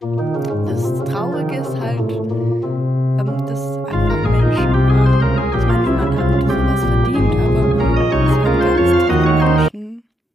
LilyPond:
<<
  \new Staff \with { instrumentName = "Pipe organ" } { \time 3/4 \key bes \minor \tempo 4 = 93 r2. | r2. | f'16 bes'16 aes'16 ees'16 f'16 g'16 aes'16 c''16 bes'16 aes'16 g'16 f'16 | e'8 f'8 g'4 aes'4 |
des'8 ees'8 f'4 ges'8 ees'8 | }
  \new Staff \with { instrumentName = "Pipe organ" } { \clef bass \time 3/4 \key bes \minor << { bes,16 ees16 des16 aes,16 bes,16 c16 des16 f16 ees16 des16 c16 bes,16 | a,8 bes,8 c4 des4 | r2. | r2. |
bes'16 ees''16 des''16 aes'16 bes'16 c''16 des''16 f''16 ees''16 des''16 c''16 bes'16 | } \\ { r2. | r2. | <aes,, aes,>8 <bes,, bes,>8 <c, c>4 <des, des>8 <bes,, bes,>8 | <c, c>16 <des, des>16 <c, c>16 <des, des>16 <c, c>8 <bes,, bes,>8 <aes,, aes,>16 <bes,, bes,>16 <c, c>16 <des, des>16 |
<bes,, bes,>8 <c, c>8 <des, des>8 <f, f>8 <ees, ees>4 | } >> }
>>